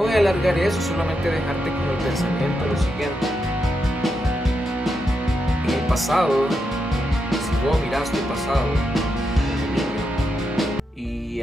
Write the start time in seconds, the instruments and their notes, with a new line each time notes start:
Already playing: fingered electric bass F#1, overdriven electric guitar C#3 F3 A#3 C#4, clean electric guitar A#3
0.13 fingered electric bass F1, overdriven electric guitar F3 A#3 C#4
0.34 fingered electric bass C#2, overdriven electric guitar F#2 C#3 F3 A#3 C#4
0.55 fingered electric bass F2, overdriven electric guitar F3 A#3 C#4
0.75 overdriven electric guitar C#3 F3 A#3 C#4
0.95 fingered electric bass F1, overdriven electric guitar F3 A#3 C#4
1.16 fingered electric bass F#1, overdriven electric guitar F#2 C#3 F3 A#3 C#4
1.37 overdriven electric guitar F3 A#3 C#4
1.57 overdriven electric guitar C#3 F3 A#3 C#4
1.78 fingered electric bass F#1, overdriven electric guitar F3 A#3 C#4
1.98 fingered electric bass C#2, overdriven electric guitar F#2 C#3 F3 A#3 C#4, snare
2.09 snare
2.19 fingered electric bass A#1, overdriven electric guitar F3 A#3 C#4, high tom
2.29 high tom
2.40 overdriven electric guitar C#3 F3 A#3 C#4, mid tom
2.50 mid tom
2.60 fingered electric bass A#1, overdriven electric guitar F3 A#3 C#4, floor tom
2.71 floor tom
2.81 fingered electric bass B1, overdriven electric guitar B2 F#3 B3 D#4, kick, closed hi-hat
3.01 overdriven electric guitar F#3 B3 D#4, closed hi-hat
3.21 overdriven electric guitar B2 F#3 B3 D#4, clean electric guitar F#4, snare, closed hi-hat
3.42 fingered electric bass G#1, overdriven electric guitar F#3 B3 D#4, closed hi-hat
3.62 fingered electric bass F#1, overdriven electric guitar B2 F#3 B3 D#4, kick, closed hi-hat
3.82 fingered electric bass A#1, overdriven electric guitar F#3 B3 D#4, kick, closed hi-hat
4.03 overdriven electric guitar B2 F#3 B3 D#4, clean electric guitar F#4, snare, closed hi-hat
4.23 fingered electric bass A#1, overdriven electric guitar F#3 B3 D#4, kick, closed hi-hat
4.44 fingered electric bass B1, overdriven electric guitar B2 F#3 B3 D#4, kick, closed hi-hat
4.65 overdriven electric guitar F#3 B3 D#4, closed hi-hat
4.85 overdriven electric guitar B2 F#3 B3 D#4, clean electric guitar F#4, snare, closed hi-hat
5.06 fingered electric bass B1, overdriven electric guitar F#3 B3 D#4, kick, closed hi-hat
5.27 fingered electric bass F#1, overdriven electric guitar B2 F#3 B3 D#4, kick, closed hi-hat
5.48 fingered electric bass D#2, overdriven electric guitar F#3 B3 D#4, kick, closed hi-hat
5.68 overdriven electric guitar B2 F#3 B3 D#4, clean electric guitar F#4, snare, closed hi-hat
5.89 fingered electric bass A#1, clean electric guitar A#2, overdriven electric guitar A#3 C#4 F4, kick, closed hi-hat
6.09 overdriven electric guitar A#2 F#3 A#3 C#4 F4, closed hi-hat
6.29 overdriven electric guitar A#3 C#4 F4, closed hi-hat
6.50 overdriven electric guitar F#3 A#3 C#4 F4, snare, closed hi-hat
6.71 fingered electric bass A#1, overdriven electric guitar A#3 C#4 F4, closed hi-hat
6.91 fingered electric bass C#2, overdriven electric guitar A#2 F#3 A#3 C#4 F4, clean electric guitar B3, kick, closed hi-hat
7.01 clean electric guitar C#4
7.11 fingered electric bass A#1, overdriven electric guitar A#3 C#4 F4, kick, closed hi-hat
7.32 overdriven electric guitar F#3 A#3 C#4 F4, snare, closed hi-hat
7.52 fingered electric bass G#1, overdriven electric guitar A#3 C#4 F4, kick, closed hi-hat
7.72 fingered electric bass A#1, overdriven electric guitar A#2 F#3 A#3 C#4 F4, kick, closed hi-hat
7.93 overdriven electric guitar A#3 C#4 F4, closed hi-hat
8.13 overdriven electric guitar F#3 A#3 C#4 F4, snare, closed hi-hat
8.34 fingered electric bass B1, overdriven electric guitar A#3 C#4 F4, closed hi-hat
8.54 fingered electric bass C#2, overdriven electric guitar A#2 F#3 A#3 C#4 F4, clean electric guitar B3, kick, closed hi-hat
8.65 clean electric guitar C#4
8.74 fingered electric bass G#1, overdriven electric guitar A#3 C#4 F4, kick, closed hi-hat
8.94 overdriven electric guitar F#3 A#3 C#4 F4, snare, closed hi-hat
9.15 fingered electric bass B1, overdriven electric guitar A#3 C#4 F4, open hi-hat
9.36 fingered electric bass C#2, overdriven electric guitar C#3 F3 G#3 D#4, kick, crash
9.56 overdriven electric guitar F3 G#3 D#4, closed hi-hat
9.67 fingered electric bass B1
9.77 overdriven electric guitar C#3 F3 G#3 D#4, snare, closed hi-hat
9.97 fingered electric bass A#1, overdriven electric guitar F3 G#3 D#4, closed hi-hat
10.17 fingered electric bass G#1, overdriven electric guitar C#3 F3 G#3 D#4, kick, closed hi-hat
10.38 fingered electric bass A#1, overdriven electric guitar F3 G#3 D#4, closed hi-hat
10.58 overdriven electric guitar C#3 F3 G#3 D#4, snare, closed hi-hat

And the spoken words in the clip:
voy a alargar eso, solamente dejarte con el pensamiento de lo siguiente. En el pasado, si vos mirás tu pasado como niño, y